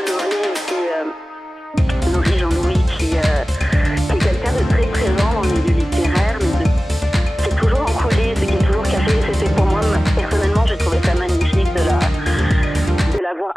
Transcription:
Already playing: C3 F4 A4 C5 A5, riser
0.07 F2 D#3 F3 G3 D#4, snare, open hi-hat, ride, claves, shaker
0.19 F2 F4, snare, closed hi-hat, shaker
0.31 D#3 F3 G3 D#4, kick, snare, closed hi-hat, ride, shaker
0.43 F4, snare, closed hi-hat, ride
0.55 F2 D#3 F3 G3 D#4, snare, open hi-hat, ride, shaker
0.68 F2 F4, snare, closed hi-hat, claves, shaker
0.80 D#4
1.04 D#4
1.29 D#4
1.53 D#4
1.77 C3 C4, kick, closed hi-hat, ride, impact, claves
1.90 D4, closed hi-hat
2.02 D2 F4, open hi-hat, ride
2.14 D2 A4, closed hi-hat
2.25 C5 D5, kick, snare, clap, closed hi-hat, ride
2.38 C4, closed hi-hat, ride, claves
2.51 D2 D3 F3 C4 D4, open hi-hat, ride
2.63 D2 F4, snare, closed hi-hat
2.75 A4, kick, closed hi-hat, open hi-hat
2.87 C5, closed hi-hat
2.99 D2 A4, open hi-hat, ride, claves
3.12 D2 D4, snare, closed hi-hat
3.24 F4, kick, snare, clap, closed hi-hat, ride
3.36 A4, closed hi-hat
3.48 D2 C5, open hi-hat, ride
3.54 closed hi-hat
3.61 D2 C4, snare, closed hi-hat, claves
3.72 D3 C4 D4, kick, closed hi-hat, ride
3.85 D4, closed hi-hat
3.97 D2 F4, open hi-hat, ride
4.09 D2 A4, closed hi-hat
4.21 A2 A3 C5, kick, snare, clap, closed hi-hat, ride, claves
4.33 C4, closed hi-hat, ride
4.45 D2 D3 F3 C4 D4, open hi-hat, ride
4.58 D2 F4, snare, closed hi-hat
4.70 A4, kick, closed hi-hat, ride
4.83 C5, closed hi-hat, claves
4.95 D2 A4, open hi-hat, ride
5.07 D2 D4, closed hi-hat
5.19 F4, kick, snare, clap, closed hi-hat, ride
5.31 A4, closed hi-hat, ride
5.43 D2 D3 F3 C4 C5, open hi-hat, ride, claves
5.50 closed hi-hat
5.56 D2 C4, snare, closed hi-hat
5.67 D3 C4 D4, kick, closed hi-hat, ride
5.80 D4, closed hi-hat
5.92 D2 F4, open hi-hat, ride
6.04 D2 A4, closed hi-hat, claves
6.16 C5, kick, snare, clap, closed hi-hat, ride
6.28 C4, closed hi-hat, ride
6.40 D2 D3 F3 C4 D4, open hi-hat, ride
6.53 D2 F4, snare, closed hi-hat
6.65 A4, kick, closed hi-hat, open hi-hat, claves
6.78 C5, closed hi-hat
6.90 D2 A4, open hi-hat, ride
7.02 D2 D4, snare, closed hi-hat
7.14 F4, kick, snare, clap, closed hi-hat, ride
7.26 A4, closed hi-hat, claves
7.38 D2 C5, open hi-hat, ride
7.45 closed hi-hat
7.51 D2 C4, snare, closed hi-hat
7.63 A2 A3 C4, kick, closed hi-hat, ride
7.75 D4, closed hi-hat
7.87 D2 F4, open hi-hat, ride, claves
8.00 D2 A4, closed hi-hat
8.12 G2 G3 C5, kick, snare, clap, closed hi-hat, ride
8.23 C4, closed hi-hat, ride
8.36 D2 D3 F3 C4 D4, open hi-hat, ride
8.48 D2 F4, snare, closed hi-hat, claves
8.60 A4, kick, closed hi-hat, ride
8.73 C5, closed hi-hat
8.84 D2 D5, open hi-hat, ride
8.97 D2 D4, closed hi-hat
9.09 D4, kick, snare, clap, closed hi-hat, ride, claves
9.21 D3 F3 C4 C5, closed hi-hat, ride
9.33 D2 D#3 F3 G3 C4, open hi-hat, ride
9.40 closed hi-hat
9.46 D2 A4, snare, closed hi-hat
9.58 D#3 D#4, kick, closed hi-hat, ride, claves
9.67 F4 A#4, closed hi-hat
9.82 D#2 G4, open hi-hat, ride
9.95 D#2 A#4, closed hi-hat
10.06 D#5, kick, snare, clap, closed hi-hat, ride
10.19 D#4, closed hi-hat, ride, claves
10.25 D#6
10.31 D#2 D#3 F3 G3 F4, open hi-hat, ride
10.43 D#2 G4, snare, closed hi-hat
10.55 A#4, kick, closed hi-hat, open hi-hat
10.62 G5
10.68 D#5, closed hi-hat
10.80 D#2 A#4, open hi-hat, ride, claves
10.92 D#2 F4, snare, closed hi-hat
11.03 G4, kick, snare, clap, closed hi-hat, ride
11.17 A#4, closed hi-hat
11.29 D#2 D#5, open hi-hat, ride
11.35 closed hi-hat
11.41 D#2 D#4, snare, closed hi-hat, claves
11.53 F3 D#4 F4, kick, closed hi-hat, ride
11.65 F4, closed hi-hat
11.77 D#2 G4, open hi-hat, ride
11.90 D#2 A#4, closed hi-hat
12.02 D3 D4 D#5, kick, snare, clap, closed hi-hat, ride, claves
12.14 D#4, closed hi-hat, ride
12.26 D#2 A#2 F3 G3 F4, open hi-hat, ride
12.38 D#2 G4, snare, closed hi-hat
12.51 A#4, kick, closed hi-hat, ride
12.63 D#5, closed hi-hat, claves
12.75 D#2 A#4, open hi-hat, ride
12.87 D#2 F4, closed hi-hat
12.99 G4, kick, snare, clap, closed hi-hat, ride
13.12 A#4, closed hi-hat, ride

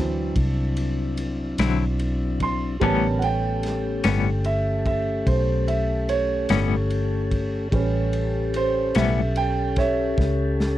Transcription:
Already playing: D2 E3 F#3 C4 D4 E4 A5
0.36 C2, kick, ride
0.77 ride
1.17 ride
1.58 B1 D3 F#3 C4 E4, snare, ride
1.99 ride
2.40 C6, kick, ride
2.80 A1 A2 D3 G3 B3 C#4 G4 A#4 A5, kick, ride
3.19 A3 C#4 G4 F#5, ride
3.23 A4 G5
3.63 snare, ride
4.04 G1 A2 G3 B3 C#4, snare, ride
4.44 E5, ride
4.86 E5, kick, ride
5.27 B1 C5, kick, ride
5.68 E5, ride
6.09 C#5, ride
6.49 G1 A2 G3 B3 C#4, snare, ride
6.90 ride
7.31 kick, ride
7.71 A1 G3 C#4 G4 A4 B4, kick, ride
8.13 ride
8.54 C5, ride
8.95 B1 A2 G3 B3 C#4 E5, snare, ride
9.36 G5, ride
9.76 C#5 E5, kick, snare, ride
10.18 C#2, kick, snare
10.60 snare

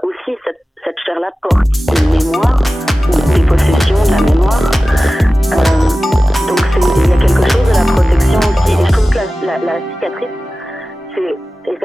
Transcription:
1.51 E1 E3 B3 D4 G4, kick, cabasa
1.65 cabasa
1.74 G4 E5, open hi-hat, cabasa
1.88 D2, cabasa
1.96 E2, kick, clap, cabasa
2.10 B5, cabasa
2.20 open hi-hat, cabasa
2.34 cabasa, high woodblock
2.43 F1, kick, cabasa
2.57 cabasa
2.66 clap, open hi-hat, cabasa
2.80 cabasa
2.89 kick, clap, cabasa
3.03 cabasa, high woodblock
3.12 E1, open hi-hat, cabasa
3.26 D2, open hi-hat, cabasa
3.35 kick, cabasa
3.50 cabasa
3.58 open hi-hat, cabasa
3.72 D2, cabasa
3.81 E2, kick, clap, cabasa
3.95 open hi-hat, cabasa
4.05 E1, open hi-hat, cabasa
4.18 cabasa, high woodblock
4.28 F1, kick, cabasa
4.42 cabasa
4.51 E1, open hi-hat, cabasa
4.65 cabasa
4.73 kick, clap, cabasa
4.88 D2, cabasa, high woodblock
4.97 open hi-hat, cabasa
5.11 cabasa
5.20 F1 F3 G3 C4, kick, cabasa
5.34 cabasa
5.43 open hi-hat, cabasa
5.56 C2 C6, cabasa
5.66 F2 B5, kick, clap, cabasa
5.76 F5
5.80 B5, cabasa
5.89 open hi-hat, cabasa
6.03 A5, cabasa, high woodblock
6.12 G1, kick, cabasa
6.27 cabasa
6.35 B5, clap, open hi-hat, cabasa
6.50 cabasa
6.58 kick, clap, cabasa
6.72 cabasa, high woodblock
6.81 F1 B5, open hi-hat, cabasa
6.95 C2, open hi-hat, cabasa
7.05 kick, cabasa
7.19 cabasa
7.28 open hi-hat, cabasa
7.42 C2, cabasa
7.50 F2, kick, clap, cabasa
7.65 open hi-hat, cabasa
7.74 F1 A5, open hi-hat, cabasa
7.88 A5, cabasa, high woodblock
7.97 C2, kick, cabasa
8.11 cabasa
8.20 open hi-hat, cabasa
8.34 F1, cabasa
8.43 A5, kick, clap, cabasa
8.57 F2 A5, cabasa, high woodblock
8.66 open hi-hat, cabasa
8.80 cabasa
8.89 E1 E3 B3 D4 G4, kick, crash
8.97 G4
9.05 E5
9.10 B5

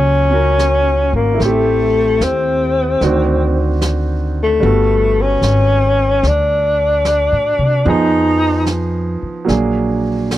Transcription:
Already playing: C#2 F#3 A#3 C#4 F4 G#4
0.31 C#4 F#4 A#4
0.59 snare, hi-hat pedal
1.13 G#1 A#3
1.34 A3 E4
1.40 A1 A3 C4, brush sweep, snare
1.45 G4
2.20 D#2 C4, snare, hi-hat pedal
3.01 D2 D#3 C4 D4 F#4, brush sweep, snare
3.81 snare, hi-hat pedal
4.43 A3
4.60 G1 G3 B3 F#4, brush sweep
4.66 A4
5.22 C#4
5.42 G#1, snare, hi-hat pedal
6.23 D2, brush sweep, snare
6.27 D4
7.05 snare, hi-hat pedal
7.32 A2
7.58 C3
7.85 F2 F3 B3 D#4 G#4, brush sweep
7.90 D#4
8.66 snare, hi-hat pedal
9.22 muted upright bass stroke
9.45 A#1 F#3 A#3 D4, brush sweep, snare
9.49 G#4
10.31 snare, hi-hat pedal

